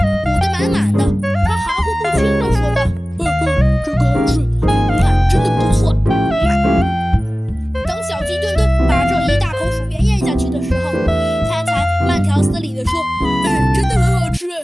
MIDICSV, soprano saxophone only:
0, 0, Header, 1, 2, 480
1, 0, Start_track
1, 0, Tempo, 357143
1, 480, Time_signature, 4, 2, 24, 8
1, 19323, End_track
2, 0, Start_track
2, 0, Title_t, "Soprano saxophone"
2, 0, Program_c, 0, 64
2, 51, Note_on_c, 0, 75, 92
2, 336, Note_off_c, 0, 75, 0
2, 344, Note_on_c, 0, 77, 87
2, 486, Note_off_c, 0, 77, 0
2, 550, Note_on_c, 0, 79, 96
2, 715, Note_off_c, 0, 79, 0
2, 1657, Note_on_c, 0, 73, 80
2, 1813, Note_on_c, 0, 77, 88
2, 1833, Note_off_c, 0, 73, 0
2, 1977, Note_on_c, 0, 82, 88
2, 1997, Note_off_c, 0, 77, 0
2, 2258, Note_off_c, 0, 82, 0
2, 2271, Note_on_c, 0, 84, 98
2, 2459, Note_on_c, 0, 82, 91
2, 2480, Note_off_c, 0, 84, 0
2, 2739, Note_off_c, 0, 82, 0
2, 2747, Note_on_c, 0, 77, 95
2, 2929, Note_on_c, 0, 73, 84
2, 2949, Note_off_c, 0, 77, 0
2, 3240, Note_on_c, 0, 70, 94
2, 3261, Note_off_c, 0, 73, 0
2, 3426, Note_on_c, 0, 68, 78
2, 3446, Note_off_c, 0, 70, 0
2, 3701, Note_off_c, 0, 68, 0
2, 3709, Note_on_c, 0, 73, 99
2, 3798, Note_off_c, 0, 73, 0
2, 4381, Note_on_c, 0, 77, 85
2, 4638, Note_off_c, 0, 77, 0
2, 4656, Note_on_c, 0, 73, 91
2, 4860, Note_on_c, 0, 75, 79
2, 4880, Note_off_c, 0, 73, 0
2, 5342, Note_on_c, 0, 77, 86
2, 5362, Note_off_c, 0, 75, 0
2, 5786, Note_off_c, 0, 77, 0
2, 6287, Note_on_c, 0, 80, 104
2, 6573, Note_on_c, 0, 77, 101
2, 6593, Note_off_c, 0, 80, 0
2, 6752, Note_on_c, 0, 79, 90
2, 6772, Note_off_c, 0, 77, 0
2, 7238, Note_on_c, 0, 80, 103
2, 7258, Note_off_c, 0, 79, 0
2, 7692, Note_off_c, 0, 80, 0
2, 8200, Note_on_c, 0, 79, 94
2, 8482, Note_on_c, 0, 76, 105
2, 8502, Note_off_c, 0, 79, 0
2, 8679, Note_on_c, 0, 77, 95
2, 8699, Note_off_c, 0, 76, 0
2, 9163, Note_on_c, 0, 79, 99
2, 9183, Note_off_c, 0, 77, 0
2, 9614, Note_off_c, 0, 79, 0
2, 10415, Note_on_c, 0, 72, 71
2, 10555, Note_on_c, 0, 76, 78
2, 10575, Note_off_c, 0, 72, 0
2, 11045, Note_on_c, 0, 74, 80
2, 11065, Note_off_c, 0, 76, 0
2, 11503, Note_on_c, 0, 76, 93
2, 11523, Note_off_c, 0, 74, 0
2, 11980, Note_off_c, 0, 76, 0
2, 11988, Note_on_c, 0, 77, 106
2, 12434, Note_off_c, 0, 77, 0
2, 12477, Note_on_c, 0, 74, 82
2, 12615, Note_off_c, 0, 74, 0
2, 12808, Note_on_c, 0, 72, 77
2, 13242, Note_off_c, 0, 72, 0
2, 14399, Note_on_c, 0, 72, 70
2, 14843, Note_off_c, 0, 72, 0
2, 14891, Note_on_c, 0, 76, 89
2, 15620, Note_off_c, 0, 76, 0
2, 15693, Note_on_c, 0, 77, 92
2, 16587, Note_off_c, 0, 77, 0
2, 17298, Note_on_c, 0, 84, 93
2, 17803, Note_on_c, 0, 83, 100
2, 17823, Note_off_c, 0, 84, 0
2, 18102, Note_on_c, 0, 81, 96
2, 18122, Note_off_c, 0, 83, 0
2, 18568, Note_off_c, 0, 81, 0
2, 18586, Note_on_c, 0, 79, 83
2, 18770, Note_on_c, 0, 77, 75
2, 18790, Note_off_c, 0, 79, 0
2, 19227, Note_off_c, 0, 77, 0
2, 19323, End_track
0, 0, End_of_file